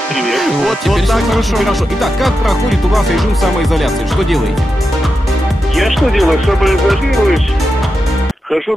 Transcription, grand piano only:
0.00 0.13 C3 loud
0.00 0.14 G3 medium
0.00 0.14 C4 medium
0.00 0.14 D#4 medium
0.00 0.14 G4 loud
0.15 0.37 C3 loud
0.15 0.37 G3 medium
0.15 0.37 C4 medium
0.15 0.37 D#4 loud
0.15 0.37 G4 loud
0.38 0.60 C3 loud
0.38 0.60 G3 loud
0.38 0.60 C4 medium
0.38 0.60 D#4 medium
0.38 0.61 G4 loud
0.61 0.83 C3 loud
0.61 0.83 G3 loud
0.61 0.83 C4 medium
0.61 0.84 D#4 loud
0.61 0.84 G4 loud

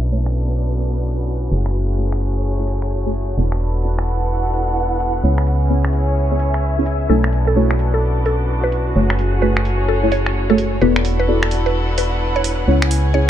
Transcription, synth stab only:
0.12 0.27 A3 medium
0.12 0.27 D4 medium
0.12 0.27 E4 medium
0.12 0.27 F#4 medium
0.12 0.27 C#5 loud
1.51 1.96 A3 medium
1.51 1.96 E4 medium
1.51 1.96 F#4 medium
1.51 1.96 G#4 medium
1.51 1.96 C#5 medium
1.98 2.07 A3 medium
1.98 2.07 E4 medium
1.98 2.07 F#4 medium
1.98 2.07 G#4 medium
1.98 2.07 C#5 medium
2.59 2.64 A3 medium
2.59 2.64 E4 medium
2.59 2.64 F#4 medium
2.59 2.64 G#4 medium
2.59 2.64 C#5 medium
3.05 3.11 A3 medium
3.05 3.11 E4 medium
3.05 3.11 F#4 medium
3.05 3.11 G#4 medium
3.05 3.11 C#5 medium
3.37 3.52 B3 medium
3.37 3.52 E4 medium
3.37 3.52 F#4 medium
3.37 3.52 A4 medium
3.37 3.52 D5 loud
3.84 3.99 B3 loud
3.84 3.99 E4 medium
3.84 3.99 F#4 medium
3.84 3.99 A4 medium
3.84 3.99 D5 loud
5.23 5.68 B3 medium
5.23 5.68 C#4 medium
5.23 5.68 E4 medium
5.23 5.68 G#4 medium
5.23 5.68 C#5 medium
5.70 5.79 B3 medium
5.70 5.79 C#4 medium
5.70 5.79 E4 medium
5.70 5.79 G#4 medium
5.70 5.79 C#5 medium
6.31 6.36 B3 medium
6.31 6.36 C#4 medium
6.31 6.36 E4 medium
6.31 6.36 G#4 medium
6.31 6.36 C#5 medium
6.78 6.83 B3 medium
6.78 6.83 C#4 medium
6.78 6.83 E4 medium
6.78 6.83 G#4 medium
6.78 6.83 E5 medium
7.09 7.24 A3 medium
7.09 7.24 D4 medium
7.09 7.24 E4 medium
7.09 7.24 F#4 medium
7.09 7.24 C#5 loud
7.56 7.71 A3 loud
7.56 7.71 D4 medium
7.56 7.71 E4 medium
7.56 7.71 F#4 medium
7.56 7.71 C#5 loud
8.95 9.40 A3 medium
8.95 9.40 E4 medium
8.95 9.40 F#4 medium
8.95 9.40 G#4 medium
8.95 9.40 C#5 medium
9.42 9.51 A3 medium
9.42 9.51 E4 medium
9.42 9.51 F#4 medium
9.42 9.51 G#4 medium
9.42 9.51 C#5 medium
10.03 10.09 A3 medium
10.03 10.09 E4 medium
10.03 10.09 F#4 medium
10.03 10.09 G#4 medium
10.03 10.09 C#5 medium
10.50 10.55 A3 medium
10.50 10.55 E4 medium
10.50 10.55 F#4 medium
10.50 10.55 G#4 medium
10.50 10.55 C#5 medium
10.81 10.96 B3 loud
10.81 10.96 E4 medium
10.81 10.96 F#4 medium
10.81 10.96 A4 medium
10.81 10.96 D5 loud
11.28 11.43 B3 loud
11.28 11.43 E4 medium
11.28 11.43 F#4 medium
11.28 11.43 A4 medium
11.28 11.43 D5 loud
12.67 13.12 B3 medium
12.67 13.12 C#4 medium
12.67 13.12 E4 medium
12.67 13.12 G#4 medium
12.67 13.12 C#5 medium
13.14 13.23 B3 medium
13.14 13.23 C#4 medium
13.14 13.23 E4 medium
13.14 13.23 G#4 medium
13.14 13.23 C#5 medium

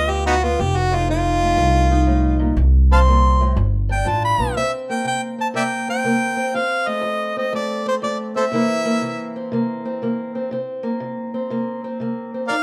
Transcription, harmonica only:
0.00 0.12 D#5 loud
0.11 0.26 G4 medium
0.26 0.35 B3 medium
0.26 0.35 D#4 medium
0.26 0.45 F#4 loud
0.44 0.62 F4 medium
0.61 0.78 G4 medium
0.77 0.96 F#4 medium
0.95 1.09 F4 medium
1.10 2.54 F4 loud
2.92 2.99 F5 medium
2.92 3.01 A5 medium
2.92 3.56 C6 medium
3.92 4.10 G5 medium
4.08 4.23 A5 medium
4.24 4.56 B5 loud
4.57 4.71 E5 medium
4.90 5.05 G5 medium
5.07 5.22 G5 medium
5.41 5.48 A5 medium
5.56 5.63 D5 medium
5.56 5.64 E5 medium
5.56 5.86 G5 medium
5.90 6.57 G5 loud
6.56 6.90 F5 medium
6.88 7.37 D#5 medium
7.38 7.53 D#5 medium
7.55 7.85 D5 medium
7.88 7.95 C5 medium
8.03 8.18 D5 medium
8.37 8.44 A4 medium
8.37 8.45 C5 medium
8.37 9.31 E5 medium
12.48 12.55 A#4 medium
12.48 12.55 D5 medium
12.48 12.63 F5 medium

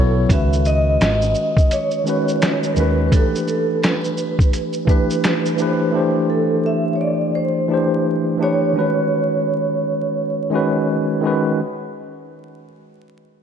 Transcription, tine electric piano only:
0.00 0.31 F#3 medium
0.00 0.30 B3 medium
0.00 0.31 E4 medium
0.00 0.31 A4 medium
0.00 0.31 C#5 medium
0.28 1.21 D#3 medium
0.28 1.22 G#3 medium
0.28 1.23 C#4 medium
0.32 1.23 F#4 medium
0.32 1.24 B4 medium
2.04 2.51 D#3 medium
2.04 2.52 G#3 medium
2.04 2.53 C#4 medium
2.08 2.53 F#4 medium
2.08 2.54 B4 medium
2.74 3.00 D#3 medium
2.74 3.01 G#3 medium
2.74 3.02 C#4 medium
2.79 3.03 F#4 medium
2.79 3.03 B4 medium
3.11 4.04 E3 medium
3.11 4.04 A3 medium
3.11 4.05 D4 medium
3.15 4.06 G4 medium
3.15 4.07 B4 medium
4.85 5.33 E3 medium
4.85 5.34 A3 medium
4.85 5.34 D4 medium
4.89 5.35 G4 medium
4.89 5.36 B4 medium
5.56 5.83 E3 medium
5.56 5.83 A3 medium
5.56 5.84 D4 medium
5.60 5.85 G4 medium
5.60 5.86 B4 medium
5.91 6.85 E3 medium
5.91 6.86 A3 medium
5.91 6.87 D4 medium
5.95 6.87 G4 medium
5.95 6.88 C5 medium
7.68 8.15 E3 medium
7.68 8.16 A3 medium
7.68 8.17 D4 medium
7.68 8.17 G4 medium
7.74 8.18 C5 medium
8.38 8.65 E3 medium
8.38 8.65 A3 medium
8.38 8.66 D4 medium
8.42 8.67 G4 medium
8.42 8.67 B4 medium
8.73 9.67 D#3 medium
8.73 9.68 G#3 medium
8.73 9.69 C#4 medium
8.77 9.69 F#4 medium
8.77 9.70 B4 medium
10.50 10.98 D#3 medium
10.50 10.98 G#3 medium
10.50 10.99 C#4 medium
10.54 11.00 F#4 medium
10.54 11.00 B4 medium
11.21 11.47 D#3 medium
11.21 11.48 G#3 medium
11.21 11.49 C#4 medium
11.25 11.50 F#4 medium
11.25 11.50 B4 medium

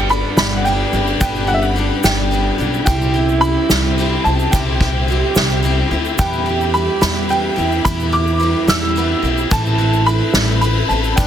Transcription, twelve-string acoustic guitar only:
0.00 0.10 D4 medium
0.09 0.37 G3 medium
0.09 0.38 B3 medium
0.09 0.37 D4 medium
0.09 0.37 G4 medium
0.38 0.66 G2 medium
0.38 0.66 D3 medium
0.38 0.64 G3 medium
0.38 0.65 B3 medium
0.38 0.65 D4 medium
0.38 0.65 G4 medium
0.65 0.93 G3 medium
0.65 0.93 B3 medium
0.65 0.93 D4 medium
0.65 0.92 G4 medium
0.93 1.20 G3 soft
0.93 1.20 B3 soft
0.93 1.21 D4 medium
0.93 1.21 G4 medium
1.20 1.48 G2 medium
1.20 1.48 D3 loud
1.20 1.48 G3 medium
1.20 1.49 B3 medium
1.20 1.48 D4 loud
1.20 1.46 G4 loud
1.47 1.75 G3 soft
1.47 1.76 B3 soft
1.47 1.76 D4 medium
1.47 1.75 G4 medium
1.76 2.04 G3 medium
1.76 2.04 B3 medium
1.76 2.03 D4 medium
1.76 2.02 G4 medium
2.04 2.32 G2 medium
2.04 2.32 D3 medium
2.04 2.30 G3 medium
2.04 2.31 B3 medium
2.04 2.32 D4 medium
2.04 2.31 G4 medium
2.31 2.59 G3 medium
2.31 2.59 B3 medium
2.31 2.58 D4 medium
2.31 2.57 G4 medium
2.58 2.85 G3 soft
2.58 2.87 B3 medium
2.58 2.87 D4 medium
2.58 2.86 G4 medium
2.86 3.14 C3 medium
2.86 3.14 G3 loud
2.86 3.15 C4 medium
2.86 3.14 E4 loud
2.86 3.13 G4 loud
3.14 3.41 C4 soft
3.14 3.43 E4 medium
3.14 3.42 G4 medium
3.42 3.70 G3 medium
3.42 3.70 C4 medium
3.42 3.70 E4 medium
3.42 3.69 G4 medium
3.70 3.99 C3 medium
3.70 3.97 G3 medium
3.70 3.98 C4 medium
3.70 3.98 E4 medium
3.70 3.98 G4 medium
3.98 4.25 G3 medium
3.98 4.26 C4 medium
3.98 4.26 E4 medium
3.98 4.24 G4 medium
4.25 4.53 C4 soft
4.25 4.53 E4 soft
4.25 4.53 G4 medium
4.53 4.81 C3 medium
4.53 4.81 G3 medium
4.53 4.81 C4 medium
4.53 4.81 E4 medium
4.53 4.80 G4 medium
4.81 5.09 C4 medium
4.81 5.09 E4 medium
4.81 5.08 G4 medium
5.08 5.36 G3 medium
5.08 5.37 C4 medium
5.08 5.36 E4 medium
5.08 5.35 G4 medium
5.36 5.65 C3 medium
5.36 5.61 G3 medium
5.36 5.63 C4 medium
5.36 5.64 E4 medium
5.36 5.64 G4 medium
5.63 5.91 G3 medium
5.63 5.91 C4 medium
5.63 5.91 E4 medium
5.63 5.90 G4 medium
5.91 6.19 C4 medium
5.91 6.19 E4 medium
5.91 6.19 G4 medium
6.19 6.46 E3 medium
6.19 6.47 G3 medium
6.19 6.47 B3 medium
6.19 6.46 E4 medium
6.19 6.45 G4 loud
6.46 6.74 B3 medium
6.46 6.75 E4 medium
6.46 6.74 G4 medium
6.74 7.01 G3 medium
6.74 7.01 B3 medium
6.74 7.00 E4 medium
6.74 7.00 G4 medium
7.01 7.30 E3 medium
7.01 7.28 G3 medium
7.01 7.29 B3 medium
7.01 7.29 E4 medium
7.01 7.29 G4 medium
7.29 7.57 G3 medium
7.29 7.58 B3 medium
7.29 7.57 E4 medium
7.29 7.55 G4 medium
7.56 7.85 B3 soft
7.56 7.85 E4 medium
7.56 7.84 G4 medium
7.85 8.13 E3 medium
7.85 8.13 G3 medium
7.85 8.13 B3 medium
7.85 8.13 E4 medium
7.85 8.11 G4 medium
8.12 8.39 B3 soft
8.12 8.41 E4 medium
8.12 8.40 G4 medium
8.40 8.68 G3 medium
8.40 8.68 B3 medium
8.40 8.67 E4 medium
8.40 8.66 G4 medium
8.68 8.97 E3 medium
8.68 8.95 G3 medium
8.68 8.96 B3 medium
8.68 8.96 E4 medium
8.68 8.95 G4 medium
8.96 9.23 G3 medium
8.96 9.24 B3 medium
8.96 9.23 E4 medium
8.96 9.21 G4 medium
9.22 9.52 B3 soft
9.22 9.51 E4 soft
9.22 9.51 G4 medium
9.51 9.79 A2 medium
9.51 9.79 E3 medium
9.51 9.79 A3 medium
9.51 9.79 C4 loud
9.51 9.78 E4 loud
9.51 9.77 B4 medium
9.78 10.05 A3 medium
9.78 10.07 C4 medium
9.78 10.07 E4 medium
9.78 10.06 B4 medium
10.06 10.34 A3 medium
10.06 10.34 C4 medium
10.06 10.34 E4 medium
10.06 10.33 B4 medium
10.35 10.63 A2 medium
10.35 10.63 E3 medium
10.35 10.60 A3 medium
10.35 10.61 C4 medium
10.35 10.62 E4 medium
10.35 10.62 B4 medium
10.62 10.89 A3 medium
10.62 10.90 C4 medium
10.62 10.90 E4 medium
10.62 10.88 B4 medium
10.89 11.18 A3 soft
10.89 11.18 C4 soft
10.89 11.18 E4 medium
10.89 11.17 B4 medium
11.17 11.27 G2 loud
11.17 11.27 D3 medium
11.17 11.27 G3 loud
11.17 11.27 B3 medium
11.17 11.27 D4 loud
11.17 11.27 B4 loud

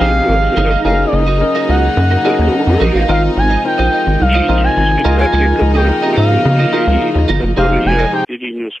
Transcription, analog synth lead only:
0.01 0.81 F5 loud
0.85 1.04 F5 loud
1.06 1.15 D5 medium
1.13 1.69 D#5 medium
1.69 2.77 F#5 medium
3.11 3.23 F5 loud
3.38 3.63 G#5 loud
3.66 4.23 G5 loud
4.22 4.63 F5 loud
4.64 5.16 G#5 loud
5.20 5.72 G#5 loud
5.76 6.15 G5 medium
6.18 7.25 F5 medium
7.58 7.84 F5 loud
7.86 8.12 G#5 loud
8.14 8.25 G5 loud

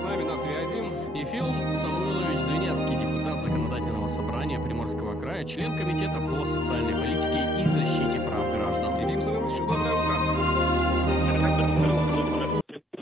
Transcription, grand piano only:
0.00 1.36 D#2 medium
0.00 1.43 F4 medium
0.00 0.23 C5 medium
0.07 0.34 G4 medium
0.23 0.50 C5 medium
0.40 0.67 C4 medium
0.56 0.83 C5 medium
0.72 1.00 G4 medium
0.90 1.17 C5 medium
1.07 1.34 C4 medium
1.24 1.40 C5 medium
1.40 3.43 D#2 medium
1.58 1.84 C5 medium
1.74 2.01 D#4 medium
1.91 2.19 C5 medium
2.09 2.36 G4 medium
2.26 2.53 C5 medium
2.43 2.70 C4 soft
2.60 2.87 C5 soft
2.77 3.05 G4 soft
2.94 3.23 C5 soft
3.12 3.40 C4 soft
3.30 3.47 C5 soft
3.49 5.56 D#2 medium
3.66 3.94 B4 soft
3.83 4.11 D#4 soft
4.01 4.28 B4 soft
4.18 4.46 G#4 soft
4.35 4.63 B4 soft
4.53 4.81 B3 soft
4.71 4.99 B4 soft
4.88 5.17 G#4 soft
5.07 5.35 B4 soft
5.24 5.52 B3 soft
5.42 5.59 B4 soft
5.59 7.61 D#2 medium
5.77 6.04 A#4 medium
5.94 6.21 D#4 medium
6.11 6.39 A#4 medium
6.28 6.56 G4 medium
6.45 6.73 A#4 medium
6.63 6.90 A#3 medium
6.80 7.07 A#4 medium
6.97 7.25 G4 medium
7.14 7.42 A#4 medium
7.31 7.59 A#3 medium
7.48 7.65 A#4 medium
7.66 9.66 D#2 medium
7.84 8.11 C5 medium
8.01 8.28 F4 medium
8.18 8.45 C5 medium
8.35 8.62 G4 medium
8.52 8.79 C5 medium
8.69 8.96 C4 medium
8.85 9.12 C5 medium
9.03 9.29 G4 medium
9.19 9.46 C5 medium
9.36 9.63 C4 medium
9.53 9.70 C5 medium
9.70 11.74 D#2 medium
9.87 10.14 C5 medium
10.04 10.31 D#4 medium
10.20 10.48 C5 medium
10.37 10.65 G4 medium
10.55 10.83 C5 medium
10.73 11.01 C4 medium
10.90 11.18 C5 medium
11.06 11.35 G4 medium
11.24 11.53 C5 medium
11.42 11.71 C4 medium
11.60 11.78 C5 medium
11.77 12.61 D#2 medium
11.96 12.25 B4 medium
12.14 12.43 D#4 medium
12.33 12.61 B4 medium
12.51 12.61 G#4 medium

